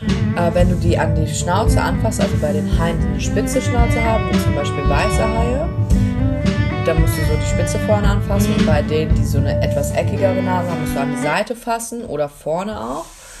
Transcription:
Already playing: steel-string acoustic guitar A2 C#4 E4, cello A3
0.07 fingered electric bass C#2, snare
0.20 floor tom, mid tom
0.35 steel-string acoustic guitar E3 A3
0.59 fingered electric bass D2, steel-string acoustic guitar D2, kick, floor tom, mid tom
0.86 steel-string acoustic guitar D4, floor tom, mid tom
1.13 floor tom
1.40 steel-string acoustic guitar D3 A3
1.53 mid tom
1.66 fingered electric bass A1, steel-string acoustic guitar A2, cello C4, kick, floor tom
1.93 cello B3, steel-string acoustic guitar C4, floor tom
2.19 fingered electric bass E2, cello A3, snare
2.33 floor tom, mid tom
2.46 steel-string acoustic guitar E3 G3, cello G3
2.72 fingered electric bass A1, cello A3, steel-string acoustic guitar C4, kick, floor tom
2.99 steel-string acoustic guitar E2 G3, cello B3, floor tom
3.26 cello C4, steel-string acoustic guitar C4, floor tom
3.53 steel-string acoustic guitar G3, cello D4
3.65 mid tom
3.78 fingered electric bass B1, steel-string acoustic guitar B2, cello D4, kick, floor tom
4.05 steel-string acoustic guitar D4, cello F#4, floor tom
4.32 fingered electric bass F#2, cello E4, snare
4.45 floor tom, mid tom
4.59 steel-string acoustic guitar D3 B3, cello F#4
4.85 fingered electric bass B1, steel-string acoustic guitar B3, kick, floor tom
4.99 steel-string acoustic guitar D4
5.12 steel-string acoustic guitar F#2 B3, floor tom
5.38 steel-string acoustic guitar B2, floor tom
5.65 steel-string acoustic guitar A2
5.78 mid tom
5.90 fingered electric bass G1, steel-string acoustic guitar G2, cello B3, kick, floor tom
6.18 cello C4, steel-string acoustic guitar D4, floor tom
6.44 fingered electric bass D2, cello D4, snare
6.58 floor tom, mid tom
6.71 steel-string acoustic guitar D3 B3, cello F#4
6.97 fingered electric bass G1, steel-string acoustic guitar B3, cello E4, kick, floor tom
7.12 steel-string acoustic guitar D4
7.24 steel-string acoustic guitar D2 B3, cello D4, floor tom
7.51 steel-string acoustic guitar F#2, floor tom
7.78 steel-string acoustic guitar G2
7.91 mid tom
8.04 fingered electric bass A1, steel-string acoustic guitar A2, cello A3, kick, floor tom
8.31 steel-string acoustic guitar B3, floor tom
8.44 steel-string acoustic guitar C#4
8.57 fingered electric bass A1, snare
8.70 floor tom, mid tom
8.84 steel-string acoustic guitar E3 A3
9.10 steel-string acoustic guitar D2, fingered electric bass D2, kick, floor tom, mid tom
9.37 steel-string acoustic guitar D4, floor tom, mid tom
9.63 floor tom
9.90 steel-string acoustic guitar D3 A3
10.03 mid tom
10.16 twelve-string acoustic guitar G2 D3 G3 B3 D4 G4, cello B3
10.41 twelve-string acoustic guitar G3 B3 D4 G4
10.68 twelve-string acoustic guitar G2 D3 G3 B3 D4 G4, cello B3
10.95 twelve-string acoustic guitar G3 B3 D4 G4
11.21 twelve-string acoustic guitar G3 B3 D4 G4, cello D4

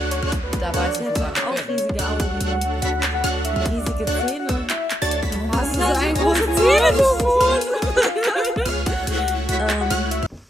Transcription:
Already playing: 808-style bass D2, supersaw synth D4 F#4 A4 C#5 F#5, synth pluck F#6, downlifter
0.11 soft synth lead C#5, closed hi-hat
0.22 808-style bass D2, supersaw synth D4 F#4 A4 C#5 F#5, synth pluck F#6
0.32 kick, closed hi-hat
0.44 soft synth lead B4
0.53 kick, closed hi-hat
0.74 808-style bass D2, supersaw synth D4 F#4 A4 C#5 F#5, synth pluck F#6, closed hi-hat
0.85 soft synth lead D5
0.95 closed hi-hat
1.06 soft synth lead D5
1.15 808-style bass D2, supersaw synth D4 F#4 A4 C#5 E5, synth pluck E6, kick, closed hi-hat
1.36 soft synth lead C#5, clap, closed hi-hat
1.57 clap, closed hi-hat
1.69 soft synth lead C#5
1.78 closed hi-hat
1.89 kick
1.99 808-style bass D2, supersaw synth D4 F#4 A4 C#5 F#5, synth pluck F#6, closed hi-hat
2.20 808-style bass D2, supersaw synth D4 F#4 A4 C#5 F#5, soft synth lead F#5, synth pluck F#6, kick, closed hi-hat
2.40 808-style bass D2, supersaw synth D4 F#4 A4 C#5 F#5, synth pluck F#6, closed hi-hat
2.52 soft synth lead F#5
2.61 closed hi-hat
2.82 808-style bass D2, supersaw synth D4 F#4 A4 C#5 B5, soft synth lead F#5, synth pluck B6, closed hi-hat
3.03 clap, closed hi-hat
3.14 soft synth lead F#5
3.24 808-style bass D2, supersaw synth D4 F#4 A4 C#5 F#5, synth pluck F#6, closed hi-hat
3.45 soft synth lead E5, closed hi-hat
3.56 808-style bass D2, supersaw synth D4 F#4 A4 C#5 F#5, synth pluck F#6
3.66 kick, closed hi-hat
3.77 soft synth lead D5
3.86 kick, closed hi-hat
4.07 808-style bass D2, supersaw synth D4 F#4 A4 C#5 F#5, synth pluck F#6, closed hi-hat
4.19 soft synth lead F#5
4.28 closed hi-hat
4.39 soft synth lead F#5
4.49 808-style bass D2, supersaw synth D4 F#4 A4 C#5 E5, synth pluck E6, kick, closed hi-hat
4.70 soft synth lead E5, clap, closed hi-hat
4.90 clap, closed hi-hat
5.02 808-style bass D2, supersaw synth D4 F#4 A4 C#5 A5, soft synth lead D5, synth pluck A6
5.11 closed hi-hat
5.22 808-style bass D2, supersaw synth D4 F#4 A4 C#5 B5, synth pluck B6, kick
5.32 closed hi-hat
5.53 808-style bass C#2, supersaw synth B3 F4 G#4 C#5 F5, soft synth lead G#5, synth pluck F6, kick, closed hi-hat
5.74 808-style bass C#2, supersaw synth B3 F4 G#4 C#5 F5, synth pluck F6, closed hi-hat
5.85 soft synth lead G#5
5.95 closed hi-hat
6.15 808-style bass C#2, supersaw synth B3 F4 G#4 C#5 A#5, soft synth lead G#5, synth pluck A#6, closed hi-hat
6.36 clap, closed hi-hat
6.47 soft synth lead G#5
6.57 808-style bass C#2, supersaw synth B3 F4 G#4 C#5 F5, synth pluck F6, closed hi-hat
6.78 soft synth lead F5, closed hi-hat
6.89 808-style bass C#2, supersaw synth B3 F4 G#4 C#5 F5, synth pluck F6
6.99 kick, closed hi-hat
7.10 soft synth lead F5
7.20 kick, closed hi-hat
7.40 808-style bass C#2, supersaw synth B3 F4 G#4 C#5 F5, synth pluck F6, closed hi-hat
7.52 soft synth lead G#5
7.61 closed hi-hat
7.73 soft synth lead G#5
7.82 808-style bass C#2, supersaw synth B3 F4 G#4 C#5 D#5, synth pluck D#6, kick, closed hi-hat
8.03 soft synth lead F5, clap, closed hi-hat
8.24 clap, closed hi-hat
8.35 soft synth lead F5
8.45 closed hi-hat
8.56 kick
8.65 808-style bass C#2, supersaw synth B3 F4 G#4 C#5 F5, synth pluck F6, closed hi-hat
8.86 808-style bass C#2, supersaw synth A3 E4 F#4 C#5 F#5, soft synth lead F#5, synth pluck F#6, kick, closed hi-hat
9.07 808-style bass C#2, supersaw synth A3 E4 F#4 C#5 F#5, synth pluck F#6, closed hi-hat
9.18 soft synth lead F#5
9.28 closed hi-hat
9.49 808-style bass C#2, supersaw synth A3 E4 F#4 C#5 B5, soft synth lead F#5, synth pluck B6, closed hi-hat
9.70 clap, closed hi-hat
9.81 soft synth lead F#5
9.90 808-style bass C#2, supersaw synth A3 E4 F#4 C#5 F#5, synth pluck F#6, closed hi-hat
10.11 soft synth lead E5, closed hi-hat
10.23 808-style bass C#2, supersaw synth A3 E4 F#4 C#5 F#5, synth pluck F#6

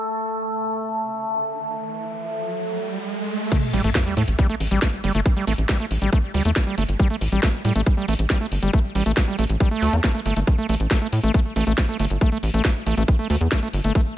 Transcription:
Already playing: synth drone A3 A4
0.04 riser
3.52 acid bass A3, kick, closed hi-hat, crash, sub drop
3.73 analog synth bass A1, acid bass G3, open hi-hat
3.84 analog synth bass A1, acid bass A3, closed hi-hat
3.95 kick, snare, closed hi-hat
4.06 acid bass G3
4.17 analog synth bass A2, acid bass A3, open hi-hat
4.28 analog synth bass A1, closed hi-hat
4.39 acid bass G3, kick, closed hi-hat
4.50 acid bass A3
4.60 analog synth bass A1, open hi-hat
4.71 analog synth bass A1, acid bass G3, closed hi-hat
4.82 acid bass A3, kick, snare, closed hi-hat
5.04 analog synth bass G1, acid bass G3, open hi-hat
5.15 analog synth bass G1, acid bass A3, closed hi-hat
5.26 kick, closed hi-hat
5.36 acid bass G3
5.47 analog synth bass A1, acid bass A3, open hi-hat
5.58 analog synth bass A1, closed hi-hat
5.69 acid bass G3, kick, snare, closed hi-hat
5.80 acid bass A3
5.91 analog synth bass A1, open hi-hat
6.02 analog synth bass A1, acid bass G3, closed hi-hat
6.12 acid bass A3, kick, closed hi-hat
6.34 analog synth bass D2, acid bass G3, open hi-hat
6.45 analog synth bass E2, acid bass A3, closed hi-hat
6.56 kick, snare, closed hi-hat
6.67 acid bass G3
6.78 analog synth bass G1, acid bass A3, open hi-hat
6.89 analog synth bass G1, closed hi-hat
6.99 acid bass G3, kick, closed hi-hat
7.10 acid bass A3
7.21 analog synth bass A1, open hi-hat
7.32 analog synth bass A1, acid bass G3, closed hi-hat
7.43 acid bass A3, kick, snare, closed hi-hat
7.65 analog synth bass A2, acid bass G3, open hi-hat
7.76 analog synth bass A1, acid bass A3, closed hi-hat
7.86 kick, closed hi-hat
7.97 acid bass G3
8.08 analog synth bass A1, acid bass A3, open hi-hat
8.19 analog synth bass A1, closed hi-hat
8.30 acid bass G3, kick, snare, closed hi-hat
8.41 acid bass A3
8.52 analog synth bass G1, open hi-hat
8.63 analog synth bass G1, acid bass G3, closed hi-hat
8.73 acid bass A3, kick, closed hi-hat
8.95 analog synth bass A1, acid bass G3, open hi-hat
9.06 analog synth bass A1, acid bass A3, closed hi-hat
9.17 kick, snare, closed hi-hat
9.28 acid bass G3
9.39 analog synth bass A1, acid bass A3, open hi-hat
9.49 analog synth bass A1, closed hi-hat
9.60 acid bass G3, kick, closed hi-hat
9.71 acid bass A3
9.82 analog synth bass D2, open hi-hat
9.93 analog synth bass E2, acid bass A#3, closed hi-hat
10.04 acid bass A#3, kick, snare, closed hi-hat
10.15 acid bass A3
10.26 analog synth bass G1, acid bass A3, open hi-hat
10.36 analog synth bass G1, acid bass A3, closed hi-hat
10.47 kick, closed hi-hat
10.58 acid bass A3
10.69 analog synth bass A1, acid bass A3, open hi-hat
10.80 analog synth bass A1, closed hi-hat
10.91 acid bass A3, kick, snare, closed hi-hat
11.02 acid bass A3
11.13 analog synth bass A2, open hi-hat
11.23 analog synth bass A1, acid bass A3, closed hi-hat
11.34 kick, closed hi-hat
11.56 analog synth bass A1, acid bass A3, open hi-hat
11.67 analog synth bass A1, acid bass A3, closed hi-hat
11.78 kick, snare, closed hi-hat
11.89 acid bass A3
11.99 analog synth bass G1, acid bass A3, open hi-hat
12.10 analog synth bass G1, closed hi-hat
12.21 acid bass A3, kick, closed hi-hat
12.32 acid bass A3
12.43 analog synth bass A1, open hi-hat
12.54 analog synth bass A1, acid bass A3, closed hi-hat
12.65 kick, snare, closed hi-hat
12.86 analog synth bass A1, acid bass A3, open hi-hat
12.97 analog synth bass A1, acid bass A3, closed hi-hat
13.08 kick, closed hi-hat
13.19 acid bass A3
13.30 analog synth bass D2, acid bass A3, open hi-hat
13.41 analog synth bass E2, closed hi-hat
13.52 acid bass A3, kick, snare, closed hi-hat
13.63 acid bass A3
13.73 analog synth bass G1, open hi-hat
13.84 analog synth bass G1, acid bass A3, closed hi-hat
13.95 kick, closed hi-hat

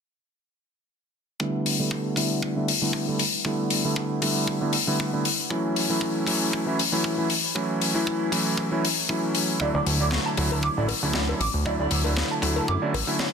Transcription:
1.40 electric grand piano D3 G3 A3 B3 E4, kick
1.66 open hi-hat
1.79 electric grand piano D3 G3 A3 B3 E4
1.91 kick
2.16 electric grand piano D3 G3 A3 B3 E4, kick, open hi-hat
2.42 kick
2.56 electric grand piano D3 G3 A3 B3 E4
2.68 open hi-hat
2.82 electric grand piano D3 G3 A3 B3 E4
2.93 kick
3.07 electric grand piano D3 G3 A3 B3 E4
3.19 open hi-hat
3.45 electric grand piano D3 G3 A3 B3 E4, kick
3.70 open hi-hat
3.85 electric grand piano D3 G3 A3 B3 E4
3.96 kick
4.21 electric grand piano D3 G3 A3 B3 E4, kick, open hi-hat
4.47 kick
4.61 electric grand piano D3 G3 A3 B3 E4
4.73 open hi-hat
4.87 electric grand piano D3 G3 A3 B3 E4
5.00 kick
5.13 electric grand piano D3 G3 A3 B3 E4
5.25 open hi-hat
5.50 electric grand piano E3 F#3 A3 C#4 E4, kick
5.76 open hi-hat
5.89 electric grand piano E3 F#3 A3 C#4 E4
6.01 kick
6.26 electric grand piano E3 F#3 A3 C#4 E4, kick, open hi-hat
6.53 kick
6.66 electric grand piano E3 F#3 A3 C#4 E4
6.79 open hi-hat
6.92 electric grand piano E3 F#3 A3 C#4 E4
7.04 kick
7.18 electric grand piano E3 F#3 A3 C#4 E4
7.30 open hi-hat
7.55 electric grand piano E3 F#3 A3 C#4 E4, kick
7.82 open hi-hat
7.94 electric grand piano E3 F#3 A3 C#4 E4
8.07 kick
8.32 electric grand piano E3 F#3 A3 C#4 E4, kick, open hi-hat
8.57 kick
8.71 electric grand piano E3 F#3 A3 C#4 E4
8.85 open hi-hat
9.09 electric grand piano E3 F#3 A3 C#4 E4, kick
9.35 open hi-hat
9.60 analog synth bass D2, electric grand piano D3 F#3 A3 E4, clean electric guitar D5, kick
9.74 analog synth bass D2, clean electric guitar D5
9.86 analog synth bass D2, clean electric guitar A4, open hi-hat
10.00 electric grand piano D3 F#3 A3 E4, clean electric guitar D5
10.11 clean electric guitar C#5, kick, snare
10.26 clean electric guitar A5
10.37 analog synth bass D2, electric grand piano D3 F#3 A3 E4, kick, open hi-hat
10.52 clean electric guitar A5, cowbell
10.63 clean electric guitar D6, kick
10.77 analog synth bass A1, electric grand piano D3 F#3 A3 C#4 E4, clean electric guitar D5
10.88 open hi-hat, cowbell
11.02 analog synth bass D2, electric grand piano D3 F#3 A3 C#4 E4
11.13 clean electric guitar C#5, kick, snare
11.28 electric grand piano D3 F#3 A3 C#4 E4, cowbell
11.40 analog synth bass A1, clean electric guitar D6, open hi-hat
11.54 analog synth bass D2
11.65 analog synth bass D2, electric grand piano D3 F#3 A3 E4, clean electric guitar D5, kick
11.79 analog synth bass D2, clean electric guitar D5
11.91 analog synth bass D2, clean electric guitar A4, open hi-hat
12.04 electric grand piano D3 F#3 A3 E4, clean electric guitar D5, cowbell
12.17 clean electric guitar C#5, kick, snare
12.31 clean electric guitar A5
12.42 analog synth bass D2, electric grand piano D3 F#3 A3 E4, kick, open hi-hat
12.56 clean electric guitar A5, cowbell
12.68 analog synth bass F#2, clean electric guitar D6, kick
12.82 electric grand piano D3 F#3 A3 C#4 E4, clean electric guitar D5
12.94 analog synth bass A1, open hi-hat, cowbell
13.07 electric grand piano D3 F#3 A3 C#4 E4
13.19 clean electric guitar C#5, kick, snare

